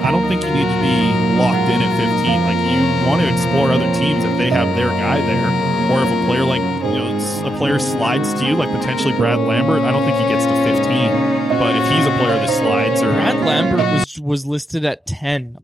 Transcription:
0.03 2.24 D#2 medium
0.03 2.24 F#3 medium
0.03 0.25 A#3 medium
0.03 4.50 A#3 medium
0.03 2.25 F#4 medium
0.03 4.48 A#4 medium
0.03 2.25 A#4 medium
0.03 1.50 A#5 loud
0.23 0.45 D#4 medium
0.29 0.70 F#3 medium
0.43 0.63 F4 medium
0.53 0.94 A#2 medium
0.61 0.82 F#4 medium
0.78 1.04 G#2 soft
0.78 1.02 F4 medium
1.00 1.43 A#2 medium
1.00 1.21 D#4 medium
1.19 1.37 A#3 medium
1.29 1.69 F#3 soft
1.36 1.55 D#4 medium
1.53 1.79 G#3 soft
1.53 1.73 F4 medium
1.53 2.24 F#5 medium
1.72 1.93 F#4 medium
1.79 2.19 F#3 medium
1.91 2.12 F4 medium
2.03 2.28 A#3 medium
2.10 2.28 D#4 medium
2.27 4.48 F2 medium
2.27 2.49 F3 medium
2.27 4.49 F3 medium
2.27 6.84 F4 medium
2.27 4.51 C#5 medium
2.27 3.73 F5 loud
2.48 2.67 A#3 medium
2.53 2.93 A#3 medium
2.65 2.85 C4 medium
2.78 3.18 C3 medium
2.83 3.03 C#4 medium
3.01 3.28 A#2 soft
3.01 3.22 C4 medium
3.20 3.41 A#3 medium
3.25 3.67 C3 medium
3.40 3.60 F3 medium
3.51 3.92 A#3 soft
3.58 3.79 A#3 medium
3.76 3.97 C4 medium
3.76 4.03 C4 soft
3.76 4.48 C#5 medium
3.96 4.17 C#4 medium
4.01 4.42 A#3 soft
4.16 4.34 C4 medium
4.27 4.52 C#4 soft
4.33 4.52 A#3 medium
4.51 6.79 F#2 medium
4.51 4.73 C#3 medium
4.51 6.79 F#3 medium
4.51 6.79 A#3 medium
4.51 6.80 A#4 medium
4.51 6.83 C#5 medium
4.51 6.00 D#5 medium
4.71 4.89 F#3 medium
4.78 5.18 A#3 soft
4.88 5.08 A#3 medium
5.02 5.42 C#3 soft
5.07 5.28 C#4 medium
5.27 5.53 C3 soft
5.27 5.46 A#3 soft
5.45 5.64 F#3 soft
5.54 5.95 C#3 soft
5.63 5.86 C#3 medium
5.79 6.20 A#3 soft
5.84 6.07 F#3 soft
6.04 6.26 A#3 medium
6.04 6.31 C4 soft
6.04 6.79 C#5 medium
6.24 6.44 C#4 soft
6.30 6.72 A#3 soft
6.43 6.65 A#3 soft
6.56 6.83 C#4 soft
6.63 6.81 F#3 soft
6.82 9.16 G#2 soft
6.82 7.04 D#3 soft
6.82 8.96 D#3 soft
6.82 9.20 C4 medium
6.82 9.20 D#4 medium
6.82 7.54 G#4 soft
6.82 8.76 C5 medium
6.82 9.19 C5 medium
7.03 7.24 G#3 soft
7.10 7.52 G#3 soft
7.22 7.44 C4 soft
7.36 7.78 D#3 soft
7.43 7.64 D#4 soft
7.62 7.89 C#3 soft
7.62 7.84 C4 soft
7.62 8.05 G#4 medium
7.83 8.05 G#3 soft
7.88 8.31 D#3 soft
8.03 8.24 D#3 soft
8.03 8.47 F#4 medium
8.15 8.57 G#3 soft
8.23 8.43 G#3 soft
8.41 8.68 A#3 soft
8.41 8.61 C4 soft
8.46 8.85 G#4 medium
8.60 8.81 D#4 soft
8.67 9.09 G#3 soft
8.80 9.01 C4 soft
8.80 9.21 A#4 medium
8.93 9.19 C4 soft
9.00 9.19 G#3 soft
9.19 11.47 A#2 medium
9.19 13.74 C#3 medium
9.19 13.74 C#4 medium
9.19 11.47 A#4 medium
9.19 13.74 C5 medium
9.19 13.75 F5 medium
9.23 11.49 C#4 medium
9.57 10.18 A#3 medium
9.96 10.31 A#3 medium
9.96 10.57 C#4 medium
10.34 10.96 A#3 medium
10.34 10.75 F4 medium
10.72 11.12 G#3 soft
10.72 11.53 D#4 medium
11.12 11.75 A#3 medium
11.50 13.74 A#2 medium
11.50 11.92 C#4 medium
11.50 12.30 F#4 loud
11.50 12.24 D#5 loud
11.90 12.51 C#3 medium
11.90 12.30 C4 medium
12.28 12.88 C#4 medium
12.28 13.05 C#4 medium
12.28 12.50 F4 medium
12.28 12.46 C#5 medium
12.48 12.67 D#4 medium
12.48 12.65 C5 loud
12.65 13.27 A#3 medium
12.65 13.41 C#4 medium
12.65 13.37 A#4 medium
13.03 13.42 G#3 medium
13.03 13.44 D#4 medium
13.41 13.78 A#3 medium
13.41 13.78 F4 medium
13.77 14.04 A#2 medium
13.77 14.04 F#3 loud
13.77 14.04 A#3 medium
13.77 14.04 F#4 loud
13.77 14.04 F#4 medium
13.77 14.04 A#4 medium
13.77 14.04 D#5 loud

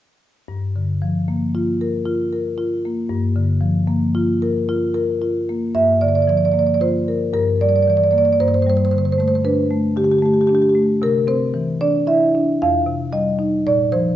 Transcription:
0.48 3.07 G2 soft
0.76 1.18 D3 soft
1.02 1.44 F3 soft
1.28 1.71 A#3 soft
1.55 1.97 F4 soft
1.81 2.23 A#4 soft
2.05 2.48 F4 soft
2.33 2.74 A#4 soft
2.58 3.00 F4 soft
2.85 3.27 A#3 soft
3.09 5.71 G2 medium
3.36 3.78 D3 soft
3.61 4.03 F3 soft
3.87 4.30 A#3 soft
4.15 4.57 F4 soft
4.42 4.84 A#4 medium
4.69 5.11 F4 soft
4.94 5.37 A#4 medium
5.22 5.65 F4 soft
5.49 5.76 A#3 soft
5.75 7.30 G2 soft
5.75 6.01 E5 medium
6.01 6.44 D3 soft
6.01 6.08 D5 medium
6.08 6.15 D5 soft
6.15 6.22 D5 soft
6.22 6.29 D5 soft
6.27 6.70 F3 soft
6.27 6.37 D5 soft
6.37 6.45 D5 soft
6.45 6.52 D5 soft
6.52 6.96 A#3 soft
6.52 6.59 D5 soft
6.59 6.66 D5 soft
6.66 6.74 D5 soft
6.74 6.78 D5 soft
6.80 7.23 F4 soft
6.80 7.32 C5 medium
7.08 7.32 A#4 soft
7.33 8.37 G2 soft
7.33 7.59 A#4 medium
7.61 8.04 G3 soft
7.61 7.69 D5 medium
7.69 7.76 D5 soft
7.76 7.83 D5 soft
7.83 7.90 D5 soft
7.88 8.30 E3 soft
7.88 7.97 D5 soft
7.97 8.04 D5 soft
8.04 8.11 D5 soft
8.11 8.39 A#3 soft
8.11 8.18 D5 soft
8.18 8.25 D5 medium
8.25 8.33 D5 soft
8.33 8.37 D5 medium
8.40 10.98 G2 soft
8.40 8.48 C5 medium
8.48 8.54 C5 soft
8.54 8.62 C5 medium
8.62 8.70 C5 medium
8.66 9.08 G3 soft
8.66 8.77 C5 medium
8.77 8.85 C5 medium
8.85 8.91 C5 medium
8.91 9.35 D3 soft
8.91 8.98 C5 soft
8.98 9.05 C5 medium
9.05 9.12 C5 soft
9.12 9.20 C5 medium
9.18 9.60 A3 soft
9.18 9.28 C5 medium
9.28 9.35 C5 medium
9.35 9.41 C5 medium
9.45 9.87 D4 soft
9.45 9.95 B4 medium
9.71 10.13 A3 soft
9.96 10.38 D3 soft
9.96 10.04 G4 medium
10.04 10.11 G4 soft
10.11 10.19 G4 soft
10.19 10.65 A3 soft
10.19 10.26 G4 soft
10.26 10.34 G4 soft
10.34 10.41 G4 soft
10.41 10.47 G4 soft
10.47 10.91 D4 soft
10.47 10.55 G4 soft
10.55 10.62 G4 soft
10.62 10.69 G4 soft
10.69 10.73 G4 soft
10.75 11.02 A3 soft
11.02 12.56 C3 soft
11.02 11.28 A#4 medium
11.27 11.70 C4 soft
11.27 11.79 C5 medium
11.54 11.96 E3 soft
11.81 12.23 D4 soft
11.81 12.06 D5 medium
12.07 12.49 E4 soft
12.07 12.58 E5 medium
12.35 12.61 D4 soft
12.62 13.63 F2 medium
12.62 13.12 F5 medium
12.86 13.29 C3 soft
13.12 13.55 G3 soft
13.12 13.63 D#5 medium
13.39 13.65 D#4 soft
13.67 14.15 A#2 medium
13.67 13.91 D5 medium
13.92 14.15 F3 soft
13.92 14.15 C5 medium

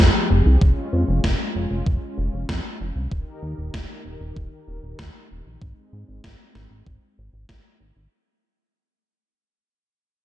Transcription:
0.00 0.11 F2 loud
0.00 0.59 F3 medium
0.00 0.59 C4 medium
0.00 0.59 G4 medium
0.00 0.59 G#4 medium
0.30 0.42 F1 medium
0.46 0.58 C2 medium
0.61 0.73 F1 loud
0.61 3.09 G#3 medium
0.61 3.09 C#4 medium
0.61 3.09 F4 medium
0.61 kick loud
0.93 1.04 F2 loud
1.08 1.20 F1 medium
1.24 1.36 F1 loud
1.24 kick loud
1.24 snare loud
1.55 1.67 F1 medium
1.71 1.83 F1 medium
1.86 1.98 F1 medium
1.86 kick loud
2.18 2.29 F1 medium
2.33 2.45 F1 medium
2.49 2.61 F2 loud
2.49 kick loud
2.49 snare loud
2.80 2.92 F1 medium
2.96 3.08 C2 medium
3.11 3.23 D#1 loud
3.11 5.59 D#3 medium
3.11 8.07 D#4 medium
3.11 5.59 G4 medium
3.11 5.59 A#4 medium
3.11 kick loud
3.43 3.54 D#2 loud
3.58 3.70 D#1 medium
3.74 3.86 D#1 loud
3.74 kick loud
3.74 snare loud
4.05 4.17 D#1 medium
4.21 4.32 D#1 medium
4.36 4.48 D#1 loud
4.36 kick loud
4.68 4.79 D#1 medium
4.83 4.95 D#1 medium
4.99 5.11 D#2 loud
4.99 kick loud
4.99 snare loud
5.30 5.42 D#1 medium
5.46 5.58 A#1 medium
5.62 5.73 G#1 loud
5.62 8.09 G#3 medium
5.62 8.09 C4 medium
5.62 kick loud
5.93 6.04 G#2 medium
6.08 6.20 G#1 medium
6.24 6.36 G#1 loud
6.24 kick loud
6.24 snare loud
6.55 6.67 G#1 medium
6.55 snare medium
6.71 6.82 G#1 medium
6.87 6.98 G#1 loud
6.87 kick loud
7.18 7.29 G#1 medium
7.33 7.45 G#1 medium
7.49 7.61 G#1 loud
7.49 kick loud
7.49 snare loud
7.80 7.92 G#1 loud
7.96 8.08 G#1 medium

